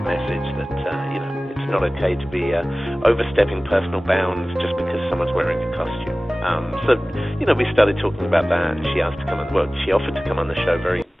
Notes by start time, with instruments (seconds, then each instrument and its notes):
Already playing: steel pan C4 D#4 F4
0.06 picked electric bass C2, steel pan C5 G#5
0.18 steel pan G#5
0.25 picked electric bass C#2, steel pan C#4 F4 G#4 G#5
0.32 steel pan G#5
0.41 steel pan G#5
0.48 steel pan G#5
0.56 steel pan G#5
0.64 steel pan G#5
0.70 picked electric bass C#2, steel pan C#4 F4 A#4 G#5
0.78 steel pan G#5
0.84 steel pan G#5
0.91 picked electric bass C#3, steel pan C#4 F4 G#4 G#5
1.00 steel pan G#5
1.08 steel pan G#5
1.15 steel pan G#5
1.24 steel pan G#5
1.30 steel pan G#5
1.34 steel pan C#4 F4 G#4 G#5
1.56 picked electric bass C#3
1.67 steel pan C#4 F4 A#4
1.78 picked electric bass C#2
1.99 picked electric bass C#2, steel pan C#4 F4 G#4
2.32 picked electric bass C#2
2.41 steel pan C#4 F4 G#4
2.62 picked electric bass C#2, steel pan C#4 F4 A#4
2.86 steel pan F4
3.06 picked electric bass C#2, steel pan C#4 F4 A#4
3.38 picked electric bass C#2, steel pan C#4 F4 G#4
3.70 picked electric bass F2, steel pan C4 F4 A4
4.05 picked electric bass F2
4.13 steel pan C4 F4 A4
4.35 picked electric bass F2, steel pan C4 F4 A4
4.55 steel pan C5
4.64 steel pan C5
4.71 steel pan C5
4.77 picked electric bass F2, steel pan C4 F4 A4 C5
4.86 steel pan C5
4.94 steel pan C5
5.03 steel pan C5
5.10 picked electric bass C2, steel pan C4 F4 C5
5.18 steel pan C5
5.25 steel pan C5
5.33 steel pan C5
5.40 picked electric bass A#1, steel pan C#4 F4 A#4 C5
5.47 steel pan C5
5.76 picked electric bass A#1
5.84 steel pan C#4 F4 A#4
6.06 picked electric bass A#1, steel pan C#4 F4 C5
6.30 steel pan D#5
6.48 picked electric bass A#1, steel pan C#4 F4 C5
6.73 steel pan C#5
6.82 picked electric bass A#1, steel pan C#4 F4 A#4
7.13 picked electric bass G#1, steel pan C4 D#4 G#4
7.45 picked electric bass G#1
7.56 steel pan C4 D#4 F#4
7.78 picked electric bass G#1, steel pan C4 D#4 A#4
8.20 picked electric bass F#2, steel pan C4 D#4 G#4
8.41 picked electric bass F2, steel pan D#5
8.54 steel pan C4 D#4 A#4
8.63 picked electric bass D#2
8.85 picked electric bass C#2, steel pan C#4 F4 G#4 C#5
9.17 picked electric bass C#2
9.27 steel pan C#4 F4 G#4 F5
9.49 picked electric bass C#2, steel pan C#4 F4 G#4
9.92 picked electric bass C#2, steel pan C#4 F4 G#4
10.15 steel pan D#5
10.25 picked electric bass C#2, steel pan C#4 F4 A#4
10.56 picked electric bass A#1, steel pan D4 F4 A#4 D5
10.90 picked electric bass A#1
10.98 steel pan D4 F4 A#4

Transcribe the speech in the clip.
message that uh, you know it's not okay to be uh, overstepping personal bounds just because someone's wearing a costume. Um, so you know we started talking about that, and she asked to come on. Well, she offered to come on the show very